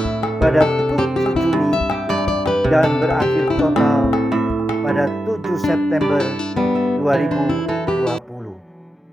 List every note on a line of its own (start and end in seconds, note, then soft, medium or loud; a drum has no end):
0.00 0.47 A2 medium
0.00 0.54 C4 medium
0.00 0.28 E4 medium
0.00 0.34 G4 medium
0.00 0.22 A4 medium
0.00 0.89 E5 medium
0.05 calabash thump medium
0.14 calabash click soft
0.23 0.78 A4 medium
0.23 calabash click medium
0.41 1.58 C3 medium
0.41 calabash thump medium
0.61 2.29 D4 medium
0.61 0.98 A4 loud
0.61 calabash click medium
0.79 2.11 A4 medium
0.89 calabash thump soft
0.89 calabash click soft
0.98 2.78 C4 medium
0.98 1.04 G4 loud
1.16 1.90 G4 medium
1.16 1.35 G4 medium
1.26 calabash click soft
1.35 1.53 E4 medium
1.35 calabash thump medium
1.53 2.08 G2 medium
1.53 calabash click medium
1.72 2.10 E5 loud
1.72 calabash click soft
1.80 calabash thump soft
1.90 2.45 G4 medium
1.90 calabash click medium
2.09 2.70 G2 medium
2.09 3.20 D5 medium
2.09 2.27 D5 loud
2.18 calabash click soft
2.27 2.47 D5 medium
2.27 calabash thump medium
2.37 calabash click soft
2.46 3.39 G4 medium
2.46 2.64 B4 medium
2.46 calabash click medium
2.64 3.81 C3 medium
2.64 calabash thump medium
2.83 4.51 D4 medium
2.83 3.21 A4 medium
2.83 calabash click medium
3.02 4.13 A4 medium
3.11 calabash thump soft
3.11 calabash click soft
3.20 5.00 C4 medium
3.20 3.47 G4 loud
3.39 4.80 G4 medium
3.48 3.59 E4 medium
3.48 calabash click soft
3.57 3.77 D4 medium
3.57 calabash thump medium
3.76 4.31 A2 medium
3.76 4.47 C4 medium
3.76 calabash click medium
3.95 calabash click soft
4.04 calabash thump soft
4.13 4.69 A4 medium
4.13 calabash click medium
4.31 4.93 A2 medium
4.31 5.07 E5 medium
4.31 calabash click soft
4.50 calabash thump medium
4.60 calabash click soft
4.69 6.01 A4 medium
4.69 calabash click medium
4.88 5.43 G2 medium
5.07 6.10 E5 medium
5.44 6.00 G2 medium
5.64 5.98 D4 medium
5.64 6.01 D5 medium
6.01 7.17 G2 medium
6.01 6.20 G4 medium
6.01 7.12 D5 medium
6.20 6.39 E4 medium
6.20 7.51 A4 medium
6.39 6.56 D4 medium
6.56 7.17 G3 medium
6.56 6.96 B3 medium
6.75 7.79 E5 medium
7.13 7.67 E3 medium
7.31 7.50 D4 medium
7.31 7.93 C5 soft
7.49 7.67 E4 medium
7.68 8.18 E3 medium
7.68 7.88 A4 medium
7.87 8.07 G4 medium
7.87 8.18 B4 soft
8.07 8.18 E4 medium